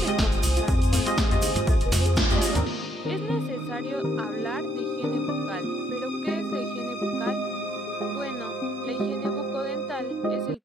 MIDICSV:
0, 0, Header, 1, 9, 480
1, 0, Start_track
1, 0, Key_signature, -3, "minor"
1, 0, Tempo, 495868
1, 660, Time_signature, 4, 2, 24, 8
1, 10207, End_track
2, 0, Start_track
2, 0, Title_t, "Violin section"
2, 0, Program_c, 0, 48
2, 0, Note_on_c, 0, 87, 86
2, 2570, Note_off_c, 0, 87, 0
2, 2582, Note_on_c, 0, 87, 74
2, 10207, Note_off_c, 0, 87, 0
2, 10207, End_track
3, 0, Start_track
3, 0, Title_t, "Ambient pad"
3, 0, Program_c, 1, 92
3, 0, Note_on_c, 1, 65, 85
3, 0, Note_on_c, 1, 72, 77
3, 0, Note_on_c, 1, 80, 85
3, 2579, Note_off_c, 1, 80, 0
3, 2582, Note_on_c, 1, 60, 80
3, 2766, Note_on_c, 1, 67, 89
3, 3646, Note_off_c, 1, 72, 0
3, 3771, Note_off_c, 1, 65, 0
3, 3824, Note_on_c, 1, 87, 70
3, 6180, Note_on_c, 1, 65, 65
3, 6182, Note_off_c, 1, 67, 0
3, 6397, Note_on_c, 1, 72, 84
3, 7104, Note_off_c, 1, 60, 0
3, 7145, Note_off_c, 1, 87, 0
3, 10207, Note_off_c, 1, 65, 0
3, 10207, Note_off_c, 1, 72, 0
3, 10207, End_track
4, 0, Start_track
4, 0, Title_t, "Marimba"
4, 0, Program_c, 2, 12
4, 3780, Note_on_c, 2, 67, 84
4, 3996, Note_off_c, 2, 67, 0
4, 4392, Note_on_c, 2, 67, 82
4, 4606, Note_off_c, 2, 67, 0
4, 4631, Note_on_c, 2, 67, 85
4, 4842, Note_off_c, 2, 67, 0
4, 5458, Note_on_c, 2, 65, 88
4, 5805, Note_off_c, 2, 65, 0
4, 5831, Note_on_c, 2, 60, 84
4, 6233, Note_off_c, 2, 60, 0
4, 10207, End_track
5, 0, Start_track
5, 0, Title_t, "Analog synth pad"
5, 0, Program_c, 3, 89
5, 0, Note_on_c, 3, 56, 76
5, 0, Note_on_c, 3, 60, 74
5, 0, Note_on_c, 3, 65, 73
5, 0, Note_on_c, 3, 72, 84
5, 2541, Note_off_c, 3, 60, 0
5, 2542, Note_off_c, 3, 56, 0
5, 2542, Note_off_c, 3, 65, 0
5, 2542, Note_off_c, 3, 72, 0
5, 2578, Note_on_c, 3, 62, 72
5, 2578, Note_on_c, 3, 63, 72
5, 2578, Note_on_c, 3, 72, 90
5, 2579, Note_on_c, 3, 58, 77
5, 6143, Note_off_c, 3, 62, 0
5, 6143, Note_off_c, 3, 63, 0
5, 6143, Note_off_c, 3, 72, 0
5, 6144, Note_off_c, 3, 58, 0
5, 6179, Note_on_c, 3, 65, 67
5, 6179, Note_on_c, 3, 67, 69
5, 6180, Note_on_c, 3, 56, 78
5, 6180, Note_on_c, 3, 75, 84
5, 8081, Note_off_c, 3, 75, 0
5, 8099, Note_on_c, 3, 72, 82
5, 10207, Note_off_c, 3, 56, 0
5, 10207, Note_off_c, 3, 65, 0
5, 10207, Note_off_c, 3, 67, 0
5, 10207, Note_off_c, 3, 72, 0
5, 10207, End_track
6, 0, Start_track
6, 0, Title_t, "Synth pluck"
6, 0, Program_c, 4, 84
6, 180, Note_on_c, 4, 65, 80
6, 306, Note_off_c, 4, 65, 0
6, 552, Note_on_c, 4, 65, 71
6, 597, Note_off_c, 4, 65, 0
6, 661, Note_on_c, 4, 60, 99
6, 752, Note_off_c, 4, 60, 0
6, 901, Note_on_c, 4, 60, 80
6, 992, Note_off_c, 4, 60, 0
6, 1139, Note_on_c, 4, 68, 79
6, 1231, Note_off_c, 4, 68, 0
6, 1379, Note_on_c, 4, 68, 81
6, 1471, Note_off_c, 4, 68, 0
6, 1619, Note_on_c, 4, 65, 80
6, 1745, Note_off_c, 4, 65, 0
6, 1991, Note_on_c, 4, 68, 75
6, 2036, Note_off_c, 4, 68, 0
6, 2098, Note_on_c, 4, 65, 78
6, 2225, Note_off_c, 4, 65, 0
6, 2339, Note_on_c, 4, 65, 78
6, 2394, Note_off_c, 4, 65, 0
6, 2579, Note_on_c, 4, 58, 93
6, 2671, Note_off_c, 4, 58, 0
6, 2819, Note_on_c, 4, 58, 77
6, 2911, Note_off_c, 4, 58, 0
6, 3059, Note_on_c, 4, 67, 81
6, 3151, Note_off_c, 4, 67, 0
6, 3299, Note_on_c, 4, 67, 75
6, 3391, Note_off_c, 4, 67, 0
6, 3539, Note_on_c, 4, 62, 76
6, 3665, Note_off_c, 4, 62, 0
6, 3911, Note_on_c, 4, 62, 68
6, 3956, Note_off_c, 4, 62, 0
6, 4019, Note_on_c, 4, 58, 93
6, 4111, Note_off_c, 4, 58, 0
6, 4258, Note_on_c, 4, 58, 72
6, 4351, Note_off_c, 4, 58, 0
6, 4500, Note_on_c, 4, 67, 79
6, 4592, Note_off_c, 4, 67, 0
6, 4739, Note_on_c, 4, 67, 71
6, 4831, Note_off_c, 4, 67, 0
6, 4980, Note_on_c, 4, 62, 79
6, 5106, Note_off_c, 4, 62, 0
6, 5351, Note_on_c, 4, 62, 75
6, 5397, Note_off_c, 4, 62, 0
6, 5460, Note_on_c, 4, 58, 92
6, 5551, Note_off_c, 4, 58, 0
6, 5699, Note_on_c, 4, 58, 72
6, 5791, Note_off_c, 4, 58, 0
6, 5938, Note_on_c, 4, 67, 75
6, 6031, Note_off_c, 4, 67, 0
6, 6178, Note_on_c, 4, 68, 69
6, 6271, Note_off_c, 4, 68, 0
6, 6419, Note_on_c, 4, 65, 79
6, 6545, Note_off_c, 4, 65, 0
6, 6792, Note_on_c, 4, 65, 74
6, 6837, Note_off_c, 4, 65, 0
6, 6900, Note_on_c, 4, 60, 95
6, 6992, Note_off_c, 4, 60, 0
6, 7140, Note_on_c, 4, 60, 77
6, 7232, Note_off_c, 4, 60, 0
6, 7380, Note_on_c, 4, 68, 75
6, 7472, Note_off_c, 4, 68, 0
6, 7620, Note_on_c, 4, 68, 69
6, 7712, Note_off_c, 4, 68, 0
6, 7860, Note_on_c, 4, 65, 76
6, 7986, Note_off_c, 4, 65, 0
6, 8233, Note_on_c, 4, 65, 72
6, 8277, Note_off_c, 4, 65, 0
6, 8341, Note_on_c, 4, 60, 99
6, 8432, Note_off_c, 4, 60, 0
6, 8581, Note_on_c, 4, 60, 74
6, 8672, Note_off_c, 4, 60, 0
6, 8821, Note_on_c, 4, 68, 76
6, 8912, Note_off_c, 4, 68, 0
6, 9060, Note_on_c, 4, 68, 75
6, 9152, Note_off_c, 4, 68, 0
6, 9299, Note_on_c, 4, 65, 77
6, 9425, Note_off_c, 4, 65, 0
6, 9673, Note_on_c, 4, 60, 70
6, 9775, Note_off_c, 4, 60, 0
6, 9780, Note_on_c, 4, 63, 77
6, 9872, Note_off_c, 4, 63, 0
6, 10020, Note_on_c, 4, 65, 74
6, 10075, Note_off_c, 4, 65, 0
6, 10207, End_track
7, 0, Start_track
7, 0, Title_t, "Synth stab"
7, 0, Program_c, 5, 62
7, 68, Note_on_c, 5, 56, 95
7, 72, Note_on_c, 5, 65, 84
7, 74, Note_on_c, 5, 67, 88
7, 78, Note_on_c, 5, 75, 103
7, 218, Note_off_c, 5, 56, 0
7, 220, Note_off_c, 5, 65, 0
7, 221, Note_off_c, 5, 67, 0
7, 223, Note_off_c, 5, 75, 0
7, 1028, Note_on_c, 5, 56, 97
7, 1031, Note_on_c, 5, 65, 89
7, 1034, Note_on_c, 5, 67, 82
7, 1038, Note_on_c, 5, 75, 108
7, 1231, Note_off_c, 5, 56, 0
7, 1232, Note_off_c, 5, 65, 0
7, 1234, Note_off_c, 5, 67, 0
7, 1236, Note_off_c, 5, 75, 0
7, 1269, Note_on_c, 5, 56, 89
7, 1272, Note_on_c, 5, 65, 84
7, 1275, Note_on_c, 5, 67, 85
7, 1278, Note_on_c, 5, 75, 98
7, 1418, Note_off_c, 5, 56, 0
7, 1420, Note_off_c, 5, 65, 0
7, 1421, Note_off_c, 5, 67, 0
7, 1423, Note_off_c, 5, 75, 0
7, 2228, Note_on_c, 5, 56, 98
7, 2232, Note_on_c, 5, 65, 89
7, 2234, Note_on_c, 5, 67, 87
7, 2238, Note_on_c, 5, 75, 105
7, 2431, Note_off_c, 5, 56, 0
7, 2432, Note_off_c, 5, 65, 0
7, 2434, Note_off_c, 5, 67, 0
7, 2435, Note_off_c, 5, 75, 0
7, 2467, Note_on_c, 5, 51, 79
7, 2470, Note_on_c, 5, 60, 76
7, 2474, Note_on_c, 5, 62, 71
7, 2477, Note_on_c, 5, 70, 93
7, 2818, Note_off_c, 5, 51, 0
7, 2819, Note_off_c, 5, 60, 0
7, 2821, Note_off_c, 5, 62, 0
7, 2823, Note_off_c, 5, 70, 0
7, 2948, Note_on_c, 5, 51, 82
7, 2951, Note_on_c, 5, 60, 74
7, 2954, Note_on_c, 5, 62, 74
7, 2958, Note_on_c, 5, 70, 88
7, 3151, Note_off_c, 5, 51, 0
7, 3152, Note_off_c, 5, 60, 0
7, 3154, Note_off_c, 5, 62, 0
7, 3155, Note_off_c, 5, 70, 0
7, 3188, Note_on_c, 5, 51, 95
7, 3191, Note_on_c, 5, 60, 83
7, 3194, Note_on_c, 5, 62, 85
7, 3198, Note_on_c, 5, 70, 100
7, 3338, Note_off_c, 5, 51, 0
7, 3340, Note_off_c, 5, 60, 0
7, 3341, Note_off_c, 5, 62, 0
7, 3343, Note_off_c, 5, 70, 0
7, 3907, Note_on_c, 5, 51, 89
7, 3911, Note_on_c, 5, 60, 80
7, 3914, Note_on_c, 5, 62, 77
7, 3917, Note_on_c, 5, 70, 98
7, 4058, Note_off_c, 5, 51, 0
7, 4059, Note_off_c, 5, 60, 0
7, 4061, Note_off_c, 5, 62, 0
7, 4062, Note_off_c, 5, 70, 0
7, 4867, Note_on_c, 5, 51, 85
7, 4870, Note_on_c, 5, 60, 85
7, 4874, Note_on_c, 5, 62, 81
7, 4877, Note_on_c, 5, 70, 98
7, 5070, Note_off_c, 5, 51, 0
7, 5072, Note_off_c, 5, 60, 0
7, 5073, Note_off_c, 5, 62, 0
7, 5075, Note_off_c, 5, 70, 0
7, 5108, Note_on_c, 5, 51, 84
7, 5111, Note_on_c, 5, 60, 80
7, 5114, Note_on_c, 5, 62, 77
7, 5117, Note_on_c, 5, 74, 94
7, 5258, Note_off_c, 5, 51, 0
7, 5259, Note_off_c, 5, 60, 0
7, 5261, Note_off_c, 5, 62, 0
7, 5262, Note_off_c, 5, 74, 0
7, 6067, Note_on_c, 5, 56, 96
7, 6071, Note_on_c, 5, 65, 85
7, 6074, Note_on_c, 5, 67, 88
7, 6077, Note_on_c, 5, 75, 104
7, 6270, Note_off_c, 5, 56, 0
7, 6272, Note_off_c, 5, 65, 0
7, 6273, Note_off_c, 5, 67, 0
7, 6275, Note_off_c, 5, 75, 0
7, 6308, Note_on_c, 5, 56, 74
7, 6311, Note_on_c, 5, 65, 73
7, 6315, Note_on_c, 5, 67, 68
7, 6317, Note_on_c, 5, 75, 86
7, 6759, Note_off_c, 5, 56, 0
7, 6760, Note_off_c, 5, 65, 0
7, 6762, Note_off_c, 5, 67, 0
7, 6763, Note_off_c, 5, 75, 0
7, 6788, Note_on_c, 5, 56, 82
7, 6791, Note_on_c, 5, 65, 75
7, 6794, Note_on_c, 5, 67, 74
7, 6797, Note_on_c, 5, 75, 93
7, 6991, Note_off_c, 5, 56, 0
7, 6992, Note_off_c, 5, 65, 0
7, 6994, Note_off_c, 5, 67, 0
7, 6995, Note_off_c, 5, 75, 0
7, 7027, Note_on_c, 5, 56, 92
7, 7030, Note_on_c, 5, 65, 82
7, 7033, Note_on_c, 5, 67, 86
7, 7037, Note_on_c, 5, 75, 102
7, 7177, Note_off_c, 5, 56, 0
7, 7179, Note_off_c, 5, 65, 0
7, 7181, Note_off_c, 5, 67, 0
7, 7182, Note_off_c, 5, 75, 0
7, 7748, Note_on_c, 5, 56, 86
7, 7751, Note_on_c, 5, 65, 85
7, 7754, Note_on_c, 5, 67, 80
7, 7757, Note_on_c, 5, 75, 96
7, 7898, Note_off_c, 5, 56, 0
7, 7899, Note_off_c, 5, 65, 0
7, 7901, Note_off_c, 5, 67, 0
7, 7903, Note_off_c, 5, 75, 0
7, 8707, Note_on_c, 5, 56, 90
7, 8710, Note_on_c, 5, 65, 82
7, 8713, Note_on_c, 5, 67, 81
7, 8716, Note_on_c, 5, 75, 96
7, 8910, Note_off_c, 5, 56, 0
7, 8912, Note_off_c, 5, 65, 0
7, 8913, Note_off_c, 5, 67, 0
7, 8915, Note_off_c, 5, 75, 0
7, 8947, Note_on_c, 5, 56, 84
7, 8950, Note_on_c, 5, 65, 79
7, 8953, Note_on_c, 5, 67, 81
7, 8956, Note_on_c, 5, 75, 96
7, 9097, Note_off_c, 5, 56, 0
7, 9099, Note_off_c, 5, 65, 0
7, 9100, Note_off_c, 5, 67, 0
7, 9102, Note_off_c, 5, 75, 0
7, 9907, Note_on_c, 5, 56, 92
7, 9910, Note_on_c, 5, 65, 84
7, 9913, Note_on_c, 5, 67, 81
7, 9916, Note_on_c, 5, 75, 95
7, 10110, Note_off_c, 5, 56, 0
7, 10112, Note_off_c, 5, 65, 0
7, 10113, Note_off_c, 5, 67, 0
7, 10115, Note_off_c, 5, 75, 0
7, 10148, Note_on_c, 5, 51, 76
7, 10151, Note_on_c, 5, 60, 71
7, 10154, Note_on_c, 5, 62, 68
7, 10158, Note_on_c, 5, 70, 83
7, 10207, Note_off_c, 5, 51, 0
7, 10207, Note_off_c, 5, 60, 0
7, 10207, Note_off_c, 5, 62, 0
7, 10207, Note_off_c, 5, 70, 0
7, 10207, End_track
8, 0, Start_track
8, 0, Title_t, "Sub bass"
8, 0, Program_c, 6, 38
8, 180, Note_on_c, 6, 29, 106
8, 340, Note_off_c, 6, 29, 0
8, 420, Note_on_c, 6, 36, 92
8, 580, Note_off_c, 6, 36, 0
8, 660, Note_on_c, 6, 41, 99
8, 954, Note_off_c, 6, 41, 0
8, 1273, Note_on_c, 6, 41, 96
8, 1340, Note_off_c, 6, 41, 0
8, 1620, Note_on_c, 6, 36, 82
8, 1703, Note_off_c, 6, 36, 0
8, 1752, Note_on_c, 6, 29, 101
8, 1820, Note_off_c, 6, 29, 0
8, 1859, Note_on_c, 6, 41, 106
8, 2153, Note_off_c, 6, 41, 0
8, 2232, Note_on_c, 6, 41, 89
8, 2300, Note_off_c, 6, 41, 0
8, 2470, Note_on_c, 6, 39, 83
8, 2539, Note_off_c, 6, 39, 0
8, 10207, End_track
9, 0, Start_track
9, 0, Title_t, "Drums"
9, 69, Note_on_c, 9, 82, 39
9, 72, Note_on_c, 9, 42, 67
9, 166, Note_off_c, 9, 82, 0
9, 169, Note_off_c, 9, 42, 0
9, 180, Note_on_c, 9, 36, 106
9, 182, Note_on_c, 9, 38, 117
9, 188, Note_on_c, 9, 82, 51
9, 277, Note_off_c, 9, 36, 0
9, 279, Note_off_c, 9, 38, 0
9, 285, Note_off_c, 9, 82, 0
9, 309, Note_on_c, 9, 82, 34
9, 312, Note_on_c, 9, 42, 36
9, 405, Note_off_c, 9, 82, 0
9, 408, Note_off_c, 9, 42, 0
9, 417, Note_on_c, 9, 82, 93
9, 419, Note_on_c, 9, 46, 90
9, 424, Note_on_c, 9, 63, 56
9, 513, Note_off_c, 9, 82, 0
9, 516, Note_off_c, 9, 46, 0
9, 520, Note_off_c, 9, 63, 0
9, 547, Note_on_c, 9, 82, 36
9, 551, Note_on_c, 9, 42, 69
9, 643, Note_off_c, 9, 82, 0
9, 647, Note_off_c, 9, 42, 0
9, 659, Note_on_c, 9, 82, 46
9, 660, Note_on_c, 9, 36, 113
9, 756, Note_off_c, 9, 82, 0
9, 757, Note_off_c, 9, 36, 0
9, 791, Note_on_c, 9, 42, 39
9, 800, Note_on_c, 9, 82, 38
9, 887, Note_off_c, 9, 42, 0
9, 897, Note_off_c, 9, 82, 0
9, 898, Note_on_c, 9, 46, 103
9, 902, Note_on_c, 9, 64, 88
9, 904, Note_on_c, 9, 82, 89
9, 995, Note_off_c, 9, 46, 0
9, 998, Note_off_c, 9, 64, 0
9, 1001, Note_off_c, 9, 82, 0
9, 1031, Note_on_c, 9, 42, 72
9, 1034, Note_on_c, 9, 82, 38
9, 1127, Note_off_c, 9, 42, 0
9, 1131, Note_off_c, 9, 82, 0
9, 1140, Note_on_c, 9, 36, 112
9, 1140, Note_on_c, 9, 38, 108
9, 1140, Note_on_c, 9, 82, 46
9, 1237, Note_off_c, 9, 36, 0
9, 1237, Note_off_c, 9, 38, 0
9, 1237, Note_off_c, 9, 82, 0
9, 1271, Note_on_c, 9, 42, 54
9, 1280, Note_on_c, 9, 82, 31
9, 1368, Note_off_c, 9, 42, 0
9, 1373, Note_off_c, 9, 82, 0
9, 1373, Note_on_c, 9, 82, 85
9, 1379, Note_on_c, 9, 46, 93
9, 1381, Note_on_c, 9, 63, 76
9, 1470, Note_off_c, 9, 82, 0
9, 1476, Note_off_c, 9, 46, 0
9, 1478, Note_off_c, 9, 63, 0
9, 1504, Note_on_c, 9, 64, 97
9, 1511, Note_on_c, 9, 42, 72
9, 1512, Note_on_c, 9, 82, 37
9, 1601, Note_off_c, 9, 64, 0
9, 1608, Note_off_c, 9, 42, 0
9, 1609, Note_off_c, 9, 82, 0
9, 1620, Note_on_c, 9, 36, 113
9, 1624, Note_on_c, 9, 82, 46
9, 1717, Note_off_c, 9, 36, 0
9, 1721, Note_off_c, 9, 82, 0
9, 1747, Note_on_c, 9, 82, 34
9, 1751, Note_on_c, 9, 42, 55
9, 1843, Note_off_c, 9, 82, 0
9, 1848, Note_off_c, 9, 42, 0
9, 1859, Note_on_c, 9, 63, 86
9, 1860, Note_on_c, 9, 46, 104
9, 1862, Note_on_c, 9, 38, 58
9, 1862, Note_on_c, 9, 82, 92
9, 1956, Note_off_c, 9, 46, 0
9, 1956, Note_off_c, 9, 63, 0
9, 1959, Note_off_c, 9, 38, 0
9, 1959, Note_off_c, 9, 82, 0
9, 1989, Note_on_c, 9, 82, 37
9, 1992, Note_on_c, 9, 42, 65
9, 2086, Note_off_c, 9, 82, 0
9, 2089, Note_off_c, 9, 42, 0
9, 2094, Note_on_c, 9, 82, 50
9, 2100, Note_on_c, 9, 36, 115
9, 2102, Note_on_c, 9, 38, 117
9, 2191, Note_off_c, 9, 82, 0
9, 2197, Note_off_c, 9, 36, 0
9, 2199, Note_off_c, 9, 38, 0
9, 2229, Note_on_c, 9, 82, 33
9, 2231, Note_on_c, 9, 42, 38
9, 2326, Note_off_c, 9, 82, 0
9, 2328, Note_off_c, 9, 42, 0
9, 2339, Note_on_c, 9, 46, 91
9, 2345, Note_on_c, 9, 82, 86
9, 2435, Note_off_c, 9, 46, 0
9, 2442, Note_off_c, 9, 82, 0
9, 2469, Note_on_c, 9, 64, 89
9, 2471, Note_on_c, 9, 42, 69
9, 2474, Note_on_c, 9, 82, 41
9, 2566, Note_off_c, 9, 64, 0
9, 2568, Note_off_c, 9, 42, 0
9, 2571, Note_off_c, 9, 82, 0
9, 2579, Note_on_c, 9, 49, 76
9, 2676, Note_off_c, 9, 49, 0
9, 10207, End_track
0, 0, End_of_file